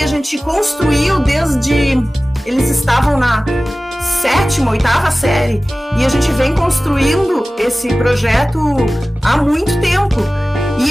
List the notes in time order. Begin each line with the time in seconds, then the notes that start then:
Already playing: C2 A#3 D4 D#4 G4
0.16 closed hi-hat
0.37 D4, closed hi-hat
0.81 A#1 D4 F4 A4 A#4, closed hi-hat
1.05 closed hi-hat
1.26 C2, kick, cross-stick, closed hi-hat
1.70 A#1 D4 F4 A4 A#4, closed hi-hat
1.92 closed hi-hat
2.14 C2, closed hi-hat
2.58 A#1 D4 F4 A4 A#4, closed hi-hat
2.82 A1, closed hi-hat
3.03 A1, kick, cross-stick, closed hi-hat
3.26 A4 A#4
3.46 D4 F4 A4 A#4, closed hi-hat
3.71 closed hi-hat
3.91 closed hi-hat
4.35 G1 D4 F4 G4 A#4, closed hi-hat
4.59 closed hi-hat
4.80 F1, kick, cross-stick, closed hi-hat
5.23 G1 D4 F4 G4 A#4, closed hi-hat
5.47 closed hi-hat
5.69 D4, closed hi-hat
5.92 A#1
6.12 A#1 D4 F4 G4 A#4, closed hi-hat
6.36 closed hi-hat
6.57 G1 C4, kick, cross-stick, closed hi-hat
6.79 G4 A#4
6.99 D4 F4 G4 A#4, open hi-hat
7.04 A#3
7.24 closed hi-hat
7.45 closed hi-hat
7.89 G1 D4 F4 G4 A#4, closed hi-hat
8.12 closed hi-hat
8.34 A#1, kick, cross-stick, closed hi-hat
8.77 A1 D4 F4 G4 A#4, closed hi-hat
9.00 cross-stick, closed hi-hat
9.23 A#1, closed hi-hat
9.66 A1 D4 F4 G4 A#4, closed hi-hat
9.90 G1, closed hi-hat
10.11 G1 D4, kick, cross-stick, closed hi-hat
10.35 G4 A#4
10.55 D4 F4 G4 A#4, open hi-hat
10.79 closed hi-hat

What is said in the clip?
a gente construiu desde. Eles estavam na sétima, oitava série. E a gente vem construindo esse projeto há muito tempo. E